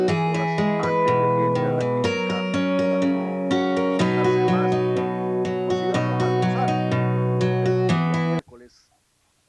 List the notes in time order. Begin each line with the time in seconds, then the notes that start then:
0.08 E3 G#4
0.34 E4
0.58 G#3
0.83 B4
1.08 B2
1.55 D#3
1.80 E3
2.04 F#3 A#4
2.29 A#4
2.54 C#4
2.79 A#4
3.02 C#3
3.51 C#4 F#4
3.77 A#4
3.99 B2 F#3 D#4 F#4 B4
4.25 F#4
4.48 F#3
4.72 D#4
4.97 B2
5.45 F#3
5.70 F#4
5.94 B2 D#4
6.20 F#4
6.42 F#3
6.68 D#4
6.91 B2
7.41 F#3
7.65 F#4
7.89 E3 B3
8.14 E4